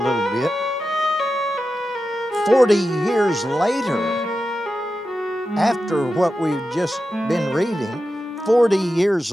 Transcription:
0, 0, Header, 1, 2, 480
1, 0, Start_track
1, 0, Tempo, 757576
1, 1483, Time_signature, 4, 2, 24, 8
1, 1965, Tempo, 786370
1, 2925, Tempo, 819672
1, 4845, Tempo, 868307
1, 5422, End_track
2, 0, Start_track
2, 0, Title_t, "Viola"
2, 0, Program_c, 0, 41
2, 34, Note_on_c, 0, 70, 99
2, 159, Note_off_c, 0, 70, 0
2, 162, Note_on_c, 0, 71, 88
2, 272, Note_on_c, 0, 73, 82
2, 282, Note_off_c, 0, 71, 0
2, 510, Note_off_c, 0, 73, 0
2, 518, Note_on_c, 0, 75, 103
2, 754, Note_off_c, 0, 75, 0
2, 755, Note_on_c, 0, 73, 91
2, 997, Note_on_c, 0, 71, 90
2, 998, Note_off_c, 0, 73, 0
2, 1235, Note_on_c, 0, 70, 92
2, 1239, Note_off_c, 0, 71, 0
2, 1471, Note_on_c, 0, 68, 101
2, 1479, Note_off_c, 0, 70, 0
2, 1592, Note_on_c, 0, 66, 87
2, 1595, Note_off_c, 0, 68, 0
2, 1715, Note_on_c, 0, 65, 82
2, 1718, Note_off_c, 0, 66, 0
2, 1765, Note_off_c, 0, 65, 0
2, 1829, Note_on_c, 0, 66, 84
2, 1953, Note_on_c, 0, 68, 94
2, 1955, Note_off_c, 0, 66, 0
2, 2076, Note_off_c, 0, 68, 0
2, 2077, Note_on_c, 0, 70, 87
2, 2194, Note_on_c, 0, 71, 83
2, 2197, Note_off_c, 0, 70, 0
2, 2431, Note_off_c, 0, 71, 0
2, 2433, Note_on_c, 0, 58, 76
2, 2434, Note_on_c, 0, 73, 95
2, 2661, Note_off_c, 0, 58, 0
2, 2672, Note_on_c, 0, 70, 87
2, 2679, Note_off_c, 0, 73, 0
2, 2914, Note_on_c, 0, 68, 77
2, 2915, Note_off_c, 0, 70, 0
2, 3158, Note_off_c, 0, 68, 0
2, 3158, Note_on_c, 0, 66, 78
2, 3398, Note_on_c, 0, 56, 91
2, 3404, Note_off_c, 0, 66, 0
2, 3527, Note_off_c, 0, 56, 0
2, 3532, Note_on_c, 0, 66, 77
2, 3640, Note_on_c, 0, 65, 73
2, 3654, Note_off_c, 0, 66, 0
2, 3765, Note_off_c, 0, 65, 0
2, 3767, Note_on_c, 0, 66, 75
2, 3879, Note_on_c, 0, 68, 82
2, 3886, Note_off_c, 0, 66, 0
2, 3998, Note_off_c, 0, 68, 0
2, 4003, Note_on_c, 0, 70, 76
2, 4117, Note_on_c, 0, 71, 76
2, 4121, Note_off_c, 0, 70, 0
2, 4238, Note_off_c, 0, 71, 0
2, 4239, Note_on_c, 0, 73, 68
2, 4355, Note_on_c, 0, 57, 87
2, 4359, Note_off_c, 0, 73, 0
2, 4473, Note_on_c, 0, 72, 72
2, 4475, Note_off_c, 0, 57, 0
2, 4592, Note_on_c, 0, 70, 75
2, 4594, Note_off_c, 0, 72, 0
2, 4713, Note_on_c, 0, 69, 75
2, 4717, Note_off_c, 0, 70, 0
2, 4831, Note_on_c, 0, 62, 69
2, 4837, Note_off_c, 0, 69, 0
2, 5073, Note_off_c, 0, 62, 0
2, 5077, Note_on_c, 0, 63, 62
2, 5320, Note_off_c, 0, 63, 0
2, 5320, Note_on_c, 0, 65, 82
2, 5422, Note_off_c, 0, 65, 0
2, 5422, End_track
0, 0, End_of_file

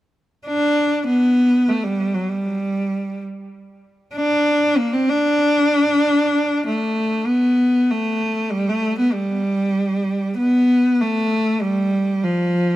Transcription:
0, 0, Header, 1, 2, 480
1, 0, Start_track
1, 0, Key_signature, 1, "major"
1, 0, Tempo, 619835
1, 1289, Time_signature, 3, 2, 24, 8
1, 9877, End_track
2, 0, Start_track
2, 0, Title_t, "Cello"
2, 0, Program_c, 0, 42
2, 364, Note_on_c, 0, 62, 57
2, 796, Note_off_c, 0, 62, 0
2, 828, Note_on_c, 0, 59, 60
2, 1305, Note_on_c, 0, 57, 52
2, 1317, Note_off_c, 0, 59, 0
2, 1424, Note_on_c, 0, 55, 52
2, 1436, Note_off_c, 0, 57, 0
2, 1660, Note_on_c, 0, 54, 45
2, 1671, Note_off_c, 0, 55, 0
2, 1774, Note_on_c, 0, 55, 45
2, 1786, Note_off_c, 0, 54, 0
2, 2490, Note_off_c, 0, 55, 0
2, 3215, Note_on_c, 0, 62, 61
2, 3699, Note_on_c, 0, 58, 58
2, 3710, Note_off_c, 0, 62, 0
2, 3817, Note_on_c, 0, 60, 54
2, 3828, Note_off_c, 0, 58, 0
2, 3945, Note_on_c, 0, 62, 73
2, 3957, Note_off_c, 0, 60, 0
2, 5139, Note_off_c, 0, 62, 0
2, 5166, Note_on_c, 0, 57, 55
2, 5628, Note_on_c, 0, 59, 52
2, 5640, Note_off_c, 0, 57, 0
2, 6121, Note_on_c, 0, 57, 51
2, 6132, Note_off_c, 0, 59, 0
2, 6591, Note_on_c, 0, 55, 58
2, 6603, Note_off_c, 0, 57, 0
2, 6728, Note_on_c, 0, 57, 58
2, 6740, Note_off_c, 0, 55, 0
2, 6951, Note_off_c, 0, 57, 0
2, 6963, Note_on_c, 0, 59, 53
2, 7070, Note_on_c, 0, 55, 53
2, 7082, Note_off_c, 0, 59, 0
2, 8019, Note_off_c, 0, 55, 0
2, 8034, Note_on_c, 0, 59, 68
2, 8526, Note_on_c, 0, 57, 63
2, 8538, Note_off_c, 0, 59, 0
2, 8994, Note_on_c, 0, 55, 56
2, 9006, Note_off_c, 0, 57, 0
2, 9481, Note_on_c, 0, 53, 58
2, 9493, Note_off_c, 0, 55, 0
2, 9877, Note_off_c, 0, 53, 0
2, 9877, End_track
0, 0, End_of_file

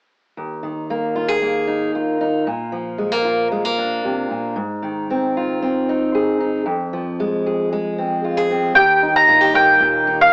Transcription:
0, 0, Header, 1, 4, 480
1, 0, Start_track
1, 0, Key_signature, -3, "major"
1, 0, Tempo, 524017
1, 344, Time_signature, 4, 2, 24, 8
1, 9461, End_track
2, 0, Start_track
2, 0, Title_t, "Mandolin"
2, 0, Program_c, 0, 25
2, 8017, Note_on_c, 0, 79, 82
2, 8387, Note_off_c, 0, 79, 0
2, 8391, Note_on_c, 0, 82, 91
2, 8746, Note_off_c, 0, 82, 0
2, 8750, Note_on_c, 0, 79, 83
2, 9352, Note_off_c, 0, 79, 0
2, 9355, Note_on_c, 0, 77, 72
2, 9461, Note_off_c, 0, 77, 0
2, 9461, End_track
3, 0, Start_track
3, 0, Title_t, "Steel-string acoustic guitar"
3, 0, Program_c, 1, 25
3, 341, Note_on_c, 1, 39, 52
3, 577, Note_on_c, 1, 51, 42
3, 827, Note_on_c, 1, 58, 43
3, 1059, Note_on_c, 1, 65, 44
3, 1177, Note_off_c, 1, 65, 0
3, 1177, Note_on_c, 1, 68, 36
3, 1294, Note_off_c, 1, 58, 0
3, 1298, Note_on_c, 1, 58, 47
3, 1534, Note_on_c, 1, 63, 43
3, 1782, Note_off_c, 1, 68, 0
3, 1785, Note_on_c, 1, 65, 43
3, 2012, Note_off_c, 1, 63, 0
3, 2023, Note_on_c, 1, 63, 44
3, 2234, Note_off_c, 1, 58, 0
3, 2236, Note_off_c, 1, 63, 0
3, 2262, Note_on_c, 1, 46, 56
3, 2263, Note_off_c, 1, 51, 0
3, 2265, Note_off_c, 1, 39, 0
3, 2493, Note_on_c, 1, 53, 44
3, 2733, Note_on_c, 1, 56, 42
3, 2855, Note_off_c, 1, 56, 0
3, 2855, Note_on_c, 1, 58, 41
3, 2965, Note_off_c, 1, 65, 0
3, 2976, Note_on_c, 1, 65, 42
3, 3217, Note_off_c, 1, 58, 0
3, 3220, Note_on_c, 1, 56, 47
3, 3341, Note_off_c, 1, 56, 0
3, 3341, Note_on_c, 1, 58, 40
3, 3462, Note_on_c, 1, 62, 47
3, 3702, Note_off_c, 1, 46, 0
3, 3705, Note_on_c, 1, 48, 47
3, 3938, Note_off_c, 1, 48, 0
3, 3941, Note_on_c, 1, 46, 49
3, 4152, Note_off_c, 1, 53, 0
3, 4156, Note_off_c, 1, 62, 0
3, 4175, Note_on_c, 1, 44, 62
3, 4182, Note_off_c, 1, 65, 0
3, 4184, Note_off_c, 1, 46, 0
3, 4184, Note_off_c, 1, 58, 0
3, 4418, Note_on_c, 1, 51, 45
3, 4676, Note_on_c, 1, 60, 47
3, 4917, Note_on_c, 1, 65, 44
3, 5147, Note_off_c, 1, 60, 0
3, 5151, Note_on_c, 1, 60, 53
3, 5396, Note_on_c, 1, 63, 47
3, 5627, Note_off_c, 1, 65, 0
3, 5631, Note_on_c, 1, 68, 49
3, 5856, Note_off_c, 1, 63, 0
3, 5867, Note_on_c, 1, 63, 49
3, 6072, Note_off_c, 1, 44, 0
3, 6078, Note_off_c, 1, 63, 0
3, 6080, Note_off_c, 1, 60, 0
3, 6080, Note_off_c, 1, 68, 0
3, 6098, Note_on_c, 1, 41, 64
3, 6102, Note_off_c, 1, 51, 0
3, 6349, Note_on_c, 1, 53, 48
3, 6594, Note_on_c, 1, 56, 49
3, 6837, Note_on_c, 1, 68, 46
3, 7066, Note_off_c, 1, 56, 0
3, 7077, Note_on_c, 1, 56, 54
3, 7312, Note_on_c, 1, 60, 47
3, 7548, Note_off_c, 1, 68, 0
3, 7551, Note_on_c, 1, 65, 49
3, 7668, Note_off_c, 1, 65, 0
3, 7668, Note_on_c, 1, 68, 43
3, 7780, Note_off_c, 1, 60, 0
3, 7791, Note_on_c, 1, 60, 49
3, 7991, Note_off_c, 1, 41, 0
3, 7996, Note_off_c, 1, 53, 0
3, 8019, Note_on_c, 1, 39, 63
3, 8022, Note_off_c, 1, 68, 0
3, 8026, Note_on_c, 1, 67, 58
3, 8027, Note_off_c, 1, 60, 0
3, 8029, Note_off_c, 1, 56, 0
3, 8269, Note_on_c, 1, 63, 46
3, 8501, Note_off_c, 1, 67, 0
3, 8501, Note_on_c, 1, 51, 53
3, 8504, Note_on_c, 1, 65, 52
3, 8616, Note_off_c, 1, 65, 0
3, 8616, Note_on_c, 1, 67, 45
3, 8737, Note_on_c, 1, 58, 48
3, 8984, Note_on_c, 1, 46, 57
3, 9215, Note_off_c, 1, 63, 0
3, 9226, Note_on_c, 1, 63, 50
3, 9449, Note_off_c, 1, 51, 0
3, 9452, Note_off_c, 1, 67, 0
3, 9461, Note_off_c, 1, 39, 0
3, 9461, Note_off_c, 1, 46, 0
3, 9461, Note_off_c, 1, 58, 0
3, 9461, Note_off_c, 1, 63, 0
3, 9461, End_track
4, 0, Start_track
4, 0, Title_t, "Upright bass"
4, 0, Program_c, 2, 32
4, 8023, Note_on_c, 2, 39, 76
4, 8432, Note_off_c, 2, 39, 0
4, 8501, Note_on_c, 2, 43, 73
4, 8910, Note_off_c, 2, 43, 0
4, 8981, Note_on_c, 2, 39, 79
4, 9389, Note_off_c, 2, 39, 0
4, 9461, End_track
0, 0, End_of_file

